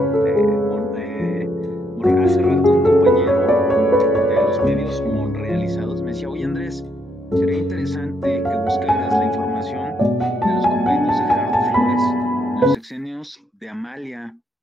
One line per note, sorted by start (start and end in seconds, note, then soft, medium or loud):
0.00 2.01 F2 medium
0.00 1.59 C#3 soft
0.00 0.15 B4 medium
0.00 2.06 C#5 medium
0.00 2.06 F5 medium
0.13 0.34 A4 medium
0.35 2.00 G#3 soft
0.35 1.58 G#4 medium
1.19 2.01 F3 soft
2.04 4.58 F#2 medium
2.04 2.26 F#4 medium
2.24 2.46 F4 medium
2.44 4.14 C#3 soft
2.44 2.67 F#4 medium
2.64 2.88 G#4 medium
2.85 4.58 C#4 soft
2.85 3.08 A4 medium
3.06 3.30 B4 medium
3.27 3.51 C#5 medium
3.48 3.71 D5 medium
3.70 3.95 C#5 medium
3.75 4.60 A3 soft
3.92 4.17 B4 medium
4.15 4.37 C#5 medium
4.36 4.61 D5 medium
4.59 7.28 C#2 medium
4.59 5.45 C#5 medium
5.07 6.82 G#2 soft
5.49 7.27 F3 soft
5.49 6.81 F4 medium
6.39 7.28 C#3 soft
7.32 9.96 F#2 soft
7.32 8.18 A4 medium
7.77 9.52 C#3 soft
8.22 9.96 C#4 soft
8.22 8.45 C#5 medium
8.45 8.67 F5 medium
8.67 8.87 F#5 medium
8.88 9.12 G#5 medium
9.11 9.97 A3 soft
9.11 9.53 F#5 medium
9.99 12.58 B2 medium
9.99 10.22 D5 medium
10.20 10.44 F#5 medium
10.42 12.15 F#3 soft
10.42 10.65 A5 medium
10.64 10.88 G#5 medium
10.86 12.58 D4 soft
10.86 11.07 F#5 medium
11.09 11.30 A5 medium
11.30 11.54 G#5 medium
11.53 11.76 A5 medium
11.74 12.59 B3 soft
11.74 12.15 B5 medium
12.62 12.75 C#3 medium
12.62 12.75 B4 medium